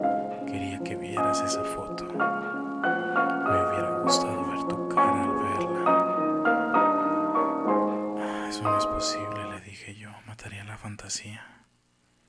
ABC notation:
X:1
M:6/8
L:1/8
Q:3/8=64
K:Db
V:1 name="Grand piano"
f3 [eae']3 | [fd'f']2 [gg'] [fd'f'] [ee']2 | [dad']3 [dad']3 | [ebe']2 [ff'] [ebe']2 [dd'] |
[cac']3 [ec'e']3 |]
V:2 name="Grand piano"
D,, D F, D A F, | D,, D F, D A F, | F,, D F, D A F, | G,, E, [B,B] =G,, E, [DB] |
[A,,A,EA]6 |]